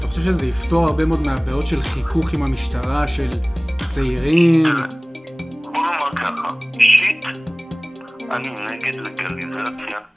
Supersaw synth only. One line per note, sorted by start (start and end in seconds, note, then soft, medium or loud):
4.29 4.38 C4 medium
4.42 4.50 C3 medium
4.54 4.62 C3 medium
4.66 4.75 C3 medium
4.78 4.87 C4 medium
4.91 4.99 C3 medium
5.03 5.11 C3 medium
5.27 5.36 C3 medium
5.40 5.48 C3 medium
5.52 6.15 D4 medium
6.25 6.33 A#3 medium
6.37 6.45 C3 medium
6.49 6.58 C3 medium
6.62 6.70 C3 medium
6.74 6.82 A#3 medium
6.86 6.94 C3 medium
6.98 7.06 C3 medium
7.22 7.31 C3 medium
7.35 7.43 C3 medium
7.47 8.10 C4 medium
8.20 8.28 A#3 medium
8.32 8.40 C3 medium
8.44 8.53 C3 medium
8.57 8.65 C3 medium
8.69 8.77 A#3 medium
8.81 8.89 C3 medium
8.93 9.02 C3 medium
9.17 9.26 C3 medium
9.30 9.38 C3 medium
9.42 9.93 C4 medium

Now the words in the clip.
אתה חושב שזה יפתור הרבה מאוד מהבעיות של חיכוך עם המשטרה, של צעירים? בוא נאמר ככה, אישית, אני נגד לגליזציה